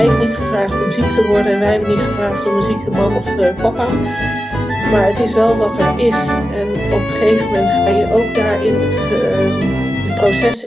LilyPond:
<<
  \new Staff \with { instrumentName = "Bandoneon" } { \time 3/4 \key a \mixolydian \tempo 4 = 188 d''4 cis''8 b'8 d''4 | b''4 g''8 g''8 fis''8 e''8~ | e''4 d''8 cis''4 r8 | e''8 a''8 a''8 g''8 fis''8 e''8~ |
e''8 gis''4. b'8 a''8~ | a''4 fis''8 cis''4. | <d'' fis'' a''>8 r8 <d'' fis'' a''>8 <d'' fis'' a''>8 r4 | \key a \phrygian r2. |
r2. | r2. | r2. | }
  \new Staff \with { instrumentName = "Violin" } { \time 3/4 \key a \mixolydian b'4 g'8 g'8 b'4 | g''4 e''8 e''8 b'8 cis''8~ | cis''4 b'8 a'4 r8 | cis''8 fis''8 fis''8 e''8 cis''8 b'8~ |
b'8 e''4. gis'8 e''8~ | e''4 cis''8 a'4.~ | a'2 b'4 | \key a \phrygian e''8 cis''4. a'8 f''8~ |
f''4 r8 e''8 d''8 c''8 | b'4 d''4 d''4 | e''4. f''8 e''8 d''8 | }
  \new Staff \with { instrumentName = "String section" } { \time 3/4 \key a \mixolydian <d' g' b'>8 r8 <d' g' b'>8 r8 <d' g' b'>8 r8 | <e' g' b'>8 r8 <e' g' b'>8 r8 <e' g' b'>8 r8 | <cis' a' b'>8 r8 <cis' a' b'>8 r8 <cis' a' b'>8 r8 | <cis' fis' a'>8 r8 <cis' fis' a'>8 r8 <cis' fis' a'>8 r8 |
<d' e' gis'>8 r8 <d' e' gis'>8 r8 <d' e' gis'>8 r8 | <cis' g' a'>8 r8 <cis' g' a'>8 r8 <cis' g' a'>8 r8 | <cis' d' fis'>8 r8 <cis' d' fis'>8 <cis' d' fis'>8 r4 | \key a \phrygian <cis' e' a'>4 <cis' e' a'>4 <cis' e' a'>4 |
<c' f' a'>4 <c' f' a'>4 <c' f' a'>4 | <d' g' b'>4 <d' g' b'>4 <d' g' b'>4 | <c' e' bes'>4 <c' e' bes'>4 <c' e' bes'>4 | }
  \new Staff \with { instrumentName = "Grand piano" } { \clef bass \time 3/4 \key a \mixolydian <d, d g b g'>8 r8 <d, d g b g'>8 r8 <d, d g b g'>8 r8 | <e, e g b g'>8 r8 <b,, b, e g b g'>8 r8 <e, e g b g'>8 r32 fis,,32 g,,32 gis,,32 | <a,, a, e b cis' a'>8 r8 <e,, e, e b cis' a'>8 r8 <a,, a, e b cis' a'>8 r32 fis,,32 g,,32 gis,,32 | <a,, a, e a cis' fis'>8 r8 <e,, e, e a cis' fis'>8 r8 <a,, a, e a cis' fis'>8 r32 f,,32 fis,,32 g,,32 |
<gis,, gis, e b d' gis'>8 r8 <gis,, gis, e b d' gis'>8 r8 <gis,, gis, e b d' gis'>8 r32 fis,,32 g,,32 gis,,32 | <a,, a, e a cis' g'>8 r8 <e,, e, e a cis' g'>8 r8 <a,, a, e a cis' g'>8 r32 b,,32 c,32 cis,32 | <cis d fis>8 r8 <cis d fis>8 <cis d fis>8 r4 | \key a \phrygian <a,, a, cis e a e'>4 <e,, e, cis e a e'>4 <a,, a, cis e a e'>4 |
<f, c f a f'>4 <c, c f a f'>4 <f, c f a f'>4 | <g,, g, d g b g'>4 <d, d g b g'>4 <g,, g, d g b g'>4 | <c, c e bes c' g'>4 <g,, g, e bes c' g'>4 <c, c e bes c' g'>4 | }
  \new Staff \with { instrumentName = "Double bass" } { \clef bass \time 3/4 \key a \mixolydian d,8 r8 d,8 r8 d,8 r8 | e,8 r8 b,,8 r8 e,8 g,,8 | a,,8 r8 e,,8 r8 a,,8 g,,8 | a,,8 r8 e,,8 r8 a,,8 fis,,8 |
gis,,8 r8 gis,,8 r8 gis,,8 g,,8 | a,,8 r8 e,,8 r8 a,,8 c,8 | d,8 r8 d,8 d,8 r4 | \key a \phrygian a,,4 e,,4 a,,4 |
f,4 c,4 f,4 | g,,4 d,4 g,,4 | c,4 g,,4 c,4 | }
>>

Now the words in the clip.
heeft niet gevraagd om ziek te worden en wij hebben niet gevraagd om een zieke man of eh, papa. Maar het is wel wat er is. En op een gegeven moment ga je ook daarin het, ehm, het proces